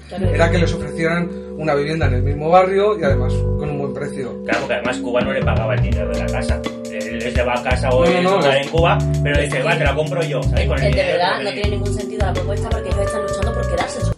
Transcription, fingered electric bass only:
0.23 G1
0.80 muted fingered electric bass stroke
2.02 F#1
3.09 G1
3.66 muted fingered electric bass stroke
5.23 muted fingered electric bass stroke
5.44 E1
5.80 B1
5.94 A#1
6.50 muted fingered electric bass stroke
7.72 A1
8.79 D2
9.36 muted fingered electric bass stroke
10.45 B1
10.58 C#2
10.80 D2
11.65 G1
12.22 F#1
12.73 muted fingered electric bass stroke
12.93 G1
13.30 muted fingered electric bass stroke
13.44 B1
13.81 muted fingered electric bass stroke
14.02 A1

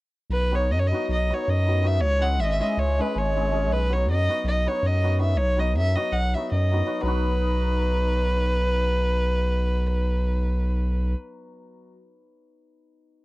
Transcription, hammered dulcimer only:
0.51 F#3 B3 D#4 F#4
0.91 F#3 B3 D#4 F#4
1.30 F#3 B3 D#4 F#4
1.67 F#3 B3 D#4 F#4
1.82 F#3 B3 D#4 F#4
2.19 G#3 C#4 E4 G#4
2.60 G#3 C#4 E4 G#4
2.98 G#3 C#4 E4 G#4
3.36 G#3 C#4 E4 G#4
3.51 G#3 C#4 E4 G#4
3.90 F#3 B3 D#4 F#4
4.29 F#3 B3 D#4 F#4
4.66 F#3 B3 D#4 F#4
5.03 F#3 B3 D#4 F#4
5.18 F#3 B3 D#4 F#4
5.56 F#3 B3 D#4 F#4
5.95 F#3 B3 D#4 F#4
6.35 F#3 B3 D#4 F#4
6.71 F#3 B3 D#4 F#4
6.86 F#3 B3 D#4 F#4
7.01 F#3 B3
7.06 D#4 F#4

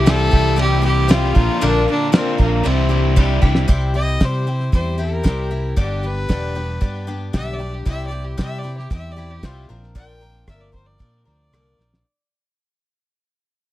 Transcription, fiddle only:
Already playing: G4
0.09 A4
0.61 G4
0.85 G4
1.11 F4
1.64 D4
1.90 D4
2.16 C4
2.40 A#3
2.67 C4
3.96 D#5
4.25 C5
4.75 C5
5.03 A#4
5.79 G4
6.07 B4
7.37 E5
7.54 D5
7.74 G4
7.89 E5
8.07 D5
8.24 G4
8.42 E5
8.59 D5
8.77 G4
8.94 E5
9.12 D5
9.31 G4
9.45 F4
9.97 G5
10.49 E5
10.61 D5
10.73 C5
10.87 D5
11.26 D5

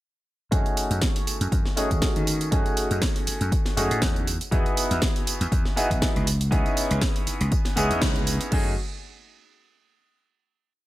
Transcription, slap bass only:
0.52 F#2
0.91 F#2
1.41 F#2
1.52 F#2
1.91 D#2
2.16 D#3
2.52 F#2
2.91 F#2
3.27 muted slap bass stroke
3.41 F#2
3.77 F#2
3.91 A2
4.02 E2
4.52 E2
4.91 E2
5.41 E2
5.52 E2
5.91 B1
6.16 C#2
6.52 C#2
6.91 C#2
7.27 muted slap bass stroke
7.41 C#2
7.77 C#2
7.91 E2
8.02 C#2
8.52 F#2

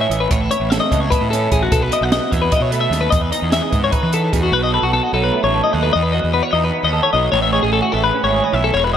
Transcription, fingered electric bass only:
0.10 A1
0.31 A1
0.60 A1
0.92 C#2
1.21 A2
1.52 A1
1.72 B1
2.01 B1
2.32 E2
2.60 B2
2.90 D#2
3.13 E2
3.42 E2
3.73 G#2
4.03 E3
4.34 E2
4.52 B1
4.82 B1
5.13 B1
5.43 A1
5.74 D#2
5.95 E2
6.24 E2
6.53 E2
6.83 D#2
7.13 B1
7.33 A1
7.63 A1
7.93 A1
8.23 G#1
8.53 B1
8.73 E1

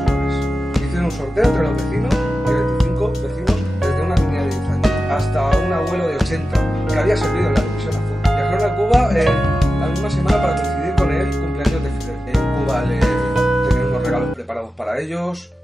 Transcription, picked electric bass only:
0.08 C#2
0.76 C2
1.10 G#1
1.44 B1
1.95 B1
2.46 B1
2.80 B1
3.49 F#2
3.82 F1
4.17 F#1
4.68 F#1
5.19 G#1
5.53 F#1
6.21 F1
6.55 G#1
6.89 G#1
7.40 G#1
7.92 G#1
8.26 G#1
8.94 C2
9.28 C2
9.62 C#2
10.13 C#2
10.64 D#2
10.98 C#2
11.66 C2
12.00 G#1
12.35 B1
12.85 B1
13.36 B1
13.71 B1

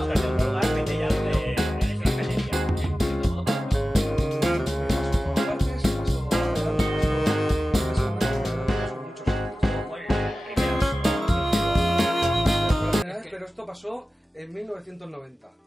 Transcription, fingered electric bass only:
Already playing: D#2
0.15 D#2
0.39 G#2
0.63 A#1
0.86 A1
1.10 G#1
1.46 C2
1.58 D#2
1.82 G#2
2.05 C3
2.28 C2
2.52 D#2
2.76 D2
3.00 C#2
3.24 F2
3.47 C#3
3.72 G#1
3.95 G#1
4.18 C#3
4.43 D#2
4.66 D2
4.90 C#2
5.26 D#2
5.50 muted fingered electric bass stroke
5.61 C#2
5.84 G#1
6.08 C2
6.33 A#1
6.56 A1
6.79 G#1
7.03 C2
7.26 G#2
7.50 D#2
7.74 D#2
7.98 G#2
8.21 A#1
8.45 A1
8.68 G#1
9.28 G#1
9.63 G#1
10.10 G#1
10.57 C#2
10.92 C#2
11.29 F2
11.40 C#2
11.51 G#1
11.75 F2
12.22 F1
12.34 A1
12.46 G#1
12.81 G#1

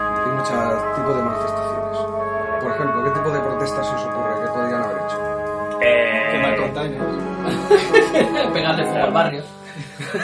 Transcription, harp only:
Already playing: G#2 G#3
0.38 C5
0.83 G#4
1.28 A2
1.74 G#3
2.20 C#5
2.67 G#4
3.16 G#2
3.65 G#3
4.14 C#5
4.63 G#4
5.11 G#2
5.60 G#3
6.07 C5
6.54 G#4
7.00 C#3
7.44 G#3
7.89 C#5
8.33 E5
8.79 D#3
9.25 D#4

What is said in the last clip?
y muchos tipos de manifestaciones. Vale. Por ejemplo, ¿qué tipo de protestas se os ocurre que podían haber hecho? Eh, Quemar containers. Pegarle fuego Claro. al barrio.